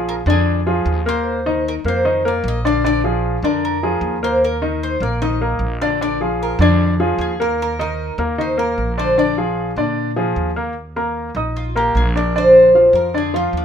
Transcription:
Already playing: A#1 F3 F4 G#4
0.09 A#4
0.26 F2 D3 D4 G#4 D5
0.67 F3 F4 G#4
0.86 D#2
1.06 A#3 A#4 C5
1.46 D#3 D#4 D#5
1.68 A#4
1.85 F2 A#3 A#4 C5
2.05 D#3 D#4 D#5
2.25 A#3 A#4 D5
2.44 A#1
2.48 D#5
2.65 D3 D4 D5 F5
2.84 D3 D4 D5
3.04 F3 F4 G#4
3.43 F2 D3 D4 A#4 D5
3.65 A#4
3.83 F3 F4 G#4
4.01 D#2
4.23 A#3 A#4 C5
4.44 A#4
4.62 D#3 D#4 D#5
4.83 C5
5.00 A#1 A#3 A#4 D5
5.22 D#3 D#4 D#5
5.41 A#3 A#4
5.59 A#1
5.81 D3 D4 D5 F5
6.01 D3 D4 D5
6.21 F3 F4 G#4
6.43 A#4
6.59 F2 D3 D4 G#4 D5
7.00 F3 F4 G#4
7.19 D#2 G#4
7.40 A#3 A#4
7.62 A#4
7.79 D#3 D#4 A#4 D#5
8.18 D#2 A#3 A#4
8.38 D#3 D#4 C5 D#5
8.57 A#3 A#4
8.78 A#1
8.98 D3 D4 C5 D5
9.18 D3 D4 D5
9.38 F3 F4 G#4
9.77 A#2 D3 D4 D5
10.16 F3 F4 G#4
10.36 D#2
10.56 A#3 A#4
10.96 A#3 A#4 A#5
11.35 A#1 D#4 D#5 D#6
11.56 F4
11.76 A#3 G4 A#4 A#5
11.95 A#1 G#4
12.15 D4 A#4 D5 D6
12.35 D3 D4 C5 D5
12.75 F3 F4 F5
12.93 F2 A#4
13.14 D3 D4 G#4 D5
13.34 F3 F4 F5
13.53 D#2
13.57 D4

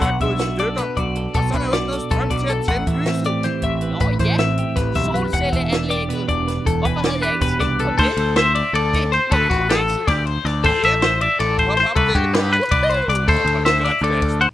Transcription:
Already playing: D4 F#4
0.01 B1 B2 F#5, kick, closed hi-hat
0.21 B1 D4 E5, kick, closed hi-hat
0.39 F#4, snare, closed hi-hat
0.58 A4 D5, closed hi-hat
0.77 B2 B4, closed hi-hat
0.97 B1 F#4 D5, kick, closed hi-hat
1.15 A4, closed hi-hat
1.34 B1 B2 A4, kick, closed hi-hat
1.53 B1 D4 B4, kick, closed hi-hat
1.73 F#4 D5, snare, closed hi-hat
1.92 A4, closed hi-hat
2.11 B1 B2 A4, kick, closed hi-hat
2.30 B1 F#4 D5, kick, closed hi-hat
2.50 A4, closed hi-hat
2.68 A1 A2 F#5, kick, closed hi-hat
2.87 A1 E3 E5, kick, closed hi-hat
3.06 C4, snare, closed hi-hat
3.24 G4 D5, closed hi-hat
3.43 E3 C5, snare, closed hi-hat
3.62 A1 C4 E5, kick, closed hi-hat
3.81 B4, closed hi-hat
4.00 A1 A2 B4, kick, closed hi-hat
4.19 A1 E3 C5, kick, snare, closed hi-hat
4.38 C4 E5, snare, closed hi-hat
4.58 G4, closed hi-hat
4.76 A1 A2 B4, kick, snare, closed hi-hat
4.95 B1 G2 E5, kick, closed hi-hat
5.14 F#2 B4, closed hi-hat
5.33 E1 E2 F#5, kick, closed hi-hat
5.52 E1 E3 E5, kick, closed hi-hat
5.71 D4, snare, closed hi-hat
5.90 G4 D5, closed hi-hat
6.09 B2 B4, closed hi-hat
6.27 E1 D4 D5, kick, closed hi-hat
6.48 B4, snare, closed hi-hat
6.65 E1 E2 A4, kick, closed hi-hat
6.83 E1 E3 B4, kick, closed hi-hat
7.04 D4 D5, snare, closed hi-hat
7.22 G4 B4, closed hi-hat
7.41 E1 B2 B4, kick, snare, closed hi-hat
7.60 C2 D4 D5, kick, snare, closed hi-hat
7.79 A4 B4, closed hi-hat
7.98 D2 A4 C5, kick, crash
8.17 D2, ride
8.36 C5 E5, snare, ride
8.55 D5, ride
8.73 D2 A4 D5, ride
8.94 kick, snare, ride
9.12 C5, snare, ride
9.31 D2 A4 B4, kick, ride
9.50 A1 F#4, kick, snare, ride
9.70 A4, snare, ride
9.89 ride
10.07 D2 D5, kick, snare, ride
10.26 C5, ride
10.45 D2 D5, snare, ride
10.64 A1 A4 C5, kick, crash
10.83 A1 E5, ride
11.02 C5, snare, ride
11.21 D5 E5, ride
11.39 A1 A4 D5, snare, ride
11.58 C5, kick, ride
11.77 C5, snare, ride
11.96 C2 A4 B4, kick, ride
12.15 G2 F#4 G4, kick, ride
12.34 G4 B4, snare, ride
12.53 B4, ride
12.71 C2 D5, kick, ride
12.90 C5, ride
13.08 C2 D5, ride
13.28 D2 A4 C5, kick, crash
13.45 D2, ride
13.65 C5 E5, snare, ride
13.85 D5, snare, ride
14.01 D2 A4 D5, ride
14.22 kick, ride
14.41 C5 F#5, ride

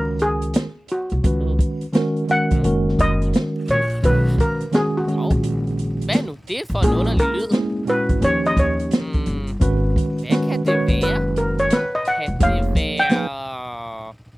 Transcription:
Already playing: C#2 D#3 G#3 C#4 F#4 A#4
0.19 G#4, closed hi-hat
0.42 closed hi-hat
0.54 snare, closed hi-hat
0.88 F#4, closed hi-hat
1.10 C2, closed hi-hat
1.23 C#2 D#3 G#3 C#4 F#4 B4, kick, closed hi-hat
1.59 kick, closed hi-hat
1.81 closed hi-hat
1.92 D#3 G#3 C#4 F#4 A#4, snare, closed hi-hat
2.16 closed hi-hat
2.27 D#3 G#3 C#4 F#4 A#4 F#5, closed hi-hat
2.51 B1, kick, closed hi-hat
2.63 F#1 D#3 G#3 C#4 F#4 A#4, closed hi-hat
2.88 snare
2.99 F#1 D#5, kick, closed hi-hat
3.22 closed hi-hat
3.33 snare, closed hi-hat
3.68 A#1 C#5, closed hi-hat
3.90 closed hi-hat
4.02 B1 D#3 G#3 C#4 F#4 B4, kick, closed hi-hat
4.38 A#4, kick, closed hi-hat
4.60 closed hi-hat
4.71 D#3 G#3 C#4 F#4 G#4, snare, closed hi-hat
4.97 F#4
5.07 D#3 G#3 C#4 F#4 G#4, closed hi-hat
5.30 A#1, kick, closed hi-hat
5.44 closed hi-hat
5.67 closed hi-hat
5.79 closed hi-hat
6.01 closed hi-hat
6.12 snare, closed hi-hat
6.47 closed hi-hat
6.68 A1, closed hi-hat
6.81 A#1 G#3 A#3 C#4 E4 G#4, kick, closed hi-hat
7.04 closed hi-hat
7.17 A#4, kick, closed hi-hat
7.39 closed hi-hat
7.51 G#3 A#3 C#4 E4 G#4, snare, closed hi-hat
7.85 A#2 G#3 C#4 E4 F#4, closed hi-hat
7.90 B4
8.09 G#1, kick, closed hi-hat
8.21 D#2 F3 A#3 C#4 D#4 G4 C#5, closed hi-hat
8.45 D#5, closed hi-hat
8.57 D#2 C#5, kick, closed hi-hat
8.80 closed hi-hat
8.91 snare, closed hi-hat
9.13 kick, closed hi-hat
9.26 G1, closed hi-hat
9.47 closed hi-hat
9.60 G#1 D#3 G#3 C#4 F#4 B4, kick, closed hi-hat
9.96 kick, closed hi-hat
10.18 closed hi-hat
10.29 D#3 G#3 C#4 F#4 B4, snare, closed hi-hat
10.54 closed hi-hat
10.65 D#3 G#3 C#4 F#4 A#4 C#5, closed hi-hat
10.75 B4
10.88 F#1, kick, closed hi-hat
11.01 B4, closed hi-hat
11.36 A#4, closed hi-hat
11.58 C#5, closed hi-hat
11.70 B4, snare, closed hi-hat
11.95 D#5
12.05 F#5, closed hi-hat
12.26 E1, closed hi-hat
12.39 F1 F3 A#3 D#4 G#4 C#5 F5, kick, closed hi-hat
12.62 closed hi-hat
12.75 kick, closed hi-hat
12.97 G5, closed hi-hat
13.09 F3 A#3 D#4 G#4 B4, snare, closed hi-hat

